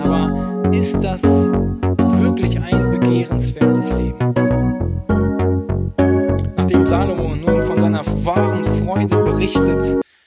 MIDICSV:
0, 0, Header, 1, 3, 480
1, 0, Start_track
1, 0, Key_signature, 6, "major"
1, 0, Tempo, 594059
1, 279, Time_signature, 4, 2, 24, 8
1, 8095, End_track
2, 0, Start_track
2, 0, Title_t, "Synth keys"
2, 0, Program_c, 0, 88
2, 35, Note_on_c, 0, 54, 92
2, 36, Note_on_c, 0, 58, 88
2, 37, Note_on_c, 0, 61, 85
2, 38, Note_on_c, 0, 68, 105
2, 807, Note_off_c, 0, 54, 0
2, 808, Note_off_c, 0, 58, 0
2, 808, Note_off_c, 0, 61, 0
2, 809, Note_off_c, 0, 68, 0
2, 996, Note_on_c, 0, 54, 95
2, 998, Note_on_c, 0, 58, 85
2, 999, Note_on_c, 0, 61, 87
2, 1000, Note_on_c, 0, 68, 102
2, 1283, Note_off_c, 0, 54, 0
2, 1285, Note_off_c, 0, 58, 0
2, 1285, Note_off_c, 0, 61, 0
2, 1286, Note_off_c, 0, 68, 0
2, 1604, Note_on_c, 0, 54, 91
2, 1605, Note_on_c, 0, 58, 88
2, 1606, Note_on_c, 0, 61, 83
2, 1608, Note_on_c, 0, 66, 103
2, 1886, Note_off_c, 0, 54, 0
2, 1887, Note_off_c, 0, 58, 0
2, 1887, Note_off_c, 0, 61, 0
2, 1888, Note_off_c, 0, 66, 0
2, 2196, Note_on_c, 0, 54, 93
2, 2197, Note_on_c, 0, 59, 86
2, 2199, Note_on_c, 0, 63, 88
2, 2199, Note_on_c, 0, 70, 103
2, 2544, Note_off_c, 0, 54, 0
2, 2544, Note_off_c, 0, 59, 0
2, 2545, Note_off_c, 0, 63, 0
2, 2545, Note_off_c, 0, 70, 0
2, 2915, Note_on_c, 0, 54, 95
2, 2916, Note_on_c, 0, 59, 86
2, 2918, Note_on_c, 0, 63, 88
2, 2919, Note_on_c, 0, 70, 102
2, 3203, Note_off_c, 0, 54, 0
2, 3204, Note_off_c, 0, 59, 0
2, 3204, Note_off_c, 0, 63, 0
2, 3205, Note_off_c, 0, 70, 0
2, 3521, Note_on_c, 0, 54, 91
2, 3522, Note_on_c, 0, 59, 85
2, 3523, Note_on_c, 0, 63, 87
2, 3526, Note_on_c, 0, 73, 105
2, 3804, Note_off_c, 0, 54, 0
2, 3805, Note_off_c, 0, 59, 0
2, 3805, Note_off_c, 0, 63, 0
2, 3807, Note_off_c, 0, 73, 0
2, 4113, Note_on_c, 0, 56, 86
2, 4116, Note_on_c, 0, 61, 78
2, 4116, Note_on_c, 0, 66, 76
2, 4117, Note_on_c, 0, 70, 93
2, 4462, Note_off_c, 0, 56, 0
2, 4463, Note_off_c, 0, 61, 0
2, 4464, Note_off_c, 0, 66, 0
2, 4464, Note_off_c, 0, 70, 0
2, 4834, Note_on_c, 0, 56, 90
2, 4835, Note_on_c, 0, 61, 88
2, 4836, Note_on_c, 0, 66, 86
2, 4837, Note_on_c, 0, 73, 107
2, 5122, Note_off_c, 0, 56, 0
2, 5123, Note_off_c, 0, 61, 0
2, 5124, Note_off_c, 0, 66, 0
2, 5124, Note_off_c, 0, 73, 0
2, 5441, Note_on_c, 0, 56, 99
2, 5442, Note_on_c, 0, 61, 85
2, 5444, Note_on_c, 0, 66, 89
2, 5445, Note_on_c, 0, 70, 104
2, 5724, Note_off_c, 0, 56, 0
2, 5725, Note_off_c, 0, 61, 0
2, 5726, Note_off_c, 0, 66, 0
2, 5726, Note_off_c, 0, 70, 0
2, 6035, Note_on_c, 0, 56, 94
2, 6036, Note_on_c, 0, 63, 85
2, 6037, Note_on_c, 0, 66, 85
2, 6040, Note_on_c, 0, 71, 104
2, 6383, Note_off_c, 0, 56, 0
2, 6383, Note_off_c, 0, 63, 0
2, 6384, Note_off_c, 0, 66, 0
2, 6385, Note_off_c, 0, 71, 0
2, 6754, Note_on_c, 0, 56, 100
2, 6756, Note_on_c, 0, 63, 91
2, 6758, Note_on_c, 0, 66, 89
2, 6759, Note_on_c, 0, 71, 104
2, 7042, Note_off_c, 0, 56, 0
2, 7044, Note_off_c, 0, 63, 0
2, 7045, Note_off_c, 0, 66, 0
2, 7045, Note_off_c, 0, 71, 0
2, 7364, Note_on_c, 0, 56, 97
2, 7366, Note_on_c, 0, 63, 88
2, 7366, Note_on_c, 0, 66, 83
2, 7368, Note_on_c, 0, 68, 98
2, 7646, Note_off_c, 0, 56, 0
2, 7647, Note_off_c, 0, 63, 0
2, 7647, Note_off_c, 0, 66, 0
2, 7648, Note_off_c, 0, 68, 0
2, 7716, Note_on_c, 0, 56, 99
2, 7717, Note_on_c, 0, 61, 89
2, 7718, Note_on_c, 0, 66, 90
2, 7720, Note_on_c, 0, 70, 111
2, 8095, Note_off_c, 0, 56, 0
2, 8095, Note_off_c, 0, 61, 0
2, 8095, Note_off_c, 0, 66, 0
2, 8095, Note_off_c, 0, 70, 0
2, 8095, End_track
3, 0, Start_track
3, 0, Title_t, "Analog synth bass"
3, 0, Program_c, 1, 38
3, 40, Note_on_c, 1, 30, 97
3, 351, Note_off_c, 1, 30, 0
3, 520, Note_on_c, 1, 42, 92
3, 675, Note_off_c, 1, 42, 0
3, 759, Note_on_c, 1, 30, 105
3, 915, Note_off_c, 1, 30, 0
3, 998, Note_on_c, 1, 42, 107
3, 1154, Note_off_c, 1, 42, 0
3, 1239, Note_on_c, 1, 30, 107
3, 1394, Note_off_c, 1, 30, 0
3, 1477, Note_on_c, 1, 42, 101
3, 1560, Note_off_c, 1, 42, 0
3, 1605, Note_on_c, 1, 42, 108
3, 1678, Note_off_c, 1, 42, 0
3, 1719, Note_on_c, 1, 42, 91
3, 1875, Note_off_c, 1, 42, 0
3, 1959, Note_on_c, 1, 34, 93
3, 2115, Note_off_c, 1, 34, 0
3, 2198, Note_on_c, 1, 35, 100
3, 2354, Note_off_c, 1, 35, 0
3, 2437, Note_on_c, 1, 47, 98
3, 2594, Note_off_c, 1, 47, 0
3, 2676, Note_on_c, 1, 35, 88
3, 2833, Note_off_c, 1, 35, 0
3, 2917, Note_on_c, 1, 47, 108
3, 3074, Note_off_c, 1, 47, 0
3, 3155, Note_on_c, 1, 35, 107
3, 3312, Note_off_c, 1, 35, 0
3, 3397, Note_on_c, 1, 47, 98
3, 3480, Note_off_c, 1, 47, 0
3, 3525, Note_on_c, 1, 47, 96
3, 3598, Note_off_c, 1, 47, 0
3, 3637, Note_on_c, 1, 35, 101
3, 3793, Note_off_c, 1, 35, 0
3, 3878, Note_on_c, 1, 29, 87
3, 4034, Note_off_c, 1, 29, 0
3, 4116, Note_on_c, 1, 30, 109
3, 4273, Note_off_c, 1, 30, 0
3, 4358, Note_on_c, 1, 42, 102
3, 4514, Note_off_c, 1, 42, 0
3, 4597, Note_on_c, 1, 30, 104
3, 4753, Note_off_c, 1, 30, 0
3, 4839, Note_on_c, 1, 42, 109
3, 4995, Note_off_c, 1, 42, 0
3, 5078, Note_on_c, 1, 30, 105
3, 5234, Note_off_c, 1, 30, 0
3, 5317, Note_on_c, 1, 42, 106
3, 5400, Note_off_c, 1, 42, 0
3, 5444, Note_on_c, 1, 42, 99
3, 5518, Note_off_c, 1, 42, 0
3, 5558, Note_on_c, 1, 30, 89
3, 5714, Note_off_c, 1, 30, 0
3, 5797, Note_on_c, 1, 30, 91
3, 5954, Note_off_c, 1, 30, 0
3, 6038, Note_on_c, 1, 32, 102
3, 6194, Note_off_c, 1, 32, 0
3, 6277, Note_on_c, 1, 44, 101
3, 6434, Note_off_c, 1, 44, 0
3, 6518, Note_on_c, 1, 32, 103
3, 6674, Note_off_c, 1, 32, 0
3, 6756, Note_on_c, 1, 44, 99
3, 6912, Note_off_c, 1, 44, 0
3, 6996, Note_on_c, 1, 32, 115
3, 7153, Note_off_c, 1, 32, 0
3, 7237, Note_on_c, 1, 44, 92
3, 7320, Note_off_c, 1, 44, 0
3, 7366, Note_on_c, 1, 44, 101
3, 7439, Note_off_c, 1, 44, 0
3, 7479, Note_on_c, 1, 32, 100
3, 7635, Note_off_c, 1, 32, 0
3, 7719, Note_on_c, 1, 30, 90
3, 8031, Note_off_c, 1, 30, 0
3, 8095, End_track
0, 0, End_of_file